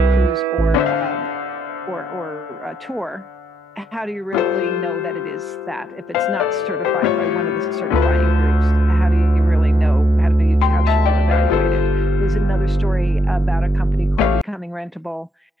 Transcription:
Already playing: C2 E4 B4
0.58 A1
0.74 D3 D4 C5
0.80 E5
0.86 F5
4.33 G3 F4 A4
4.38 C5
6.15 C5 F5
6.40 A4 D5
6.85 G4 C5
7.02 A2 G3 F4 C#5
7.90 D2 D3 A3 F4
7.96 B4
8.02 C5
10.62 G5 C6
10.87 E5 A5
11.06 D5 G5
11.31 C5 F5
11.48 G1 G3 F4 A4
11.53 C5
14.18 A1 A3 G4 C#5 F5

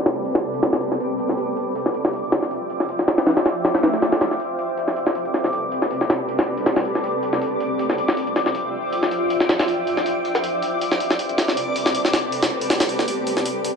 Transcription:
Already playing: C4 G4 A4 B4 D5 D6
0.06 snare, open hi-hat
0.25 open hi-hat
0.35 snare, open hi-hat
0.54 open hi-hat
0.63 snare, open hi-hat
0.73 snare, open hi-hat
0.81 open hi-hat
0.92 snare
1.00 open hi-hat
1.19 open hi-hat
1.29 snare
1.38 F4 C5 D5 E5 G5, open hi-hat
1.57 open hi-hat
1.76 open hi-hat
1.86 snare
1.94 open hi-hat
2.05 snare
2.13 open hi-hat
2.23 closed hi-hat
2.32 snare, open hi-hat
2.42 snare
2.51 open hi-hat
2.70 open hi-hat
2.80 snare
2.89 open hi-hat
2.99 snare
3.08 snare, open hi-hat
3.18 snare, open hi-hat
3.27 snare, open hi-hat
3.37 snare, open hi-hat
3.45 snare, open hi-hat
3.64 snare, open hi-hat, swell
3.75 snare, open hi-hat
3.83 snare, open hi-hat
3.94 snare
4.02 snare, open hi-hat
4.12 snare, open hi-hat
4.21 snare, open hi-hat
4.31 snare
4.40 C4 G4 A4 B4 D5 D6, open hi-hat
4.59 open hi-hat
4.77 open hi-hat
4.88 snare
4.96 open hi-hat
5.06 snare
5.15 open hi-hat
5.25 closed hi-hat
5.34 snare, open hi-hat
5.44 snare
5.53 open hi-hat
5.72 open hi-hat
5.82 snare
5.91 open hi-hat
6.01 snare
6.10 snare, open hi-hat
6.29 open hi-hat
6.39 snare, open hi-hat
6.57 open hi-hat
6.66 snare, open hi-hat
6.76 snare, open hi-hat
6.85 open hi-hat
6.95 snare
7.04 open hi-hat
7.23 open hi-hat
7.33 snare
7.42 F4 C5 D5 E5 G5, open hi-hat
7.60 open hi-hat
7.79 open hi-hat
7.89 snare
7.98 open hi-hat
8.08 snare
8.17 open hi-hat
8.27 closed hi-hat
8.36 snare, open hi-hat
8.46 snare
8.55 open hi-hat
8.93 open hi-hat
9.03 snare
9.11 open hi-hat
9.30 open hi-hat
9.40 snare
9.49 snare, open hi-hat
9.59 snare, open hi-hat
9.68 open hi-hat
9.87 open hi-hat
9.97 snare
10.06 open hi-hat
10.25 open hi-hat
10.35 snare
10.44 C4 G4 A4 B4 D5, open hi-hat
10.62 open hi-hat
10.81 open hi-hat
10.92 snare
11.00 open hi-hat
11.10 snare
11.19 open hi-hat
11.29 closed hi-hat
11.38 snare, open hi-hat
11.48 snare
11.57 open hi-hat
11.76 open hi-hat
11.86 snare
11.95 open hi-hat
12.05 snare
12.13 snare, open hi-hat
12.32 open hi-hat
12.43 snare, open hi-hat
12.61 open hi-hat
12.70 snare, open hi-hat
12.80 snare, open hi-hat
12.89 open hi-hat
12.99 snare
13.08 open hi-hat
13.27 open hi-hat
13.37 snare
13.46 open hi-hat
13.64 open hi-hat

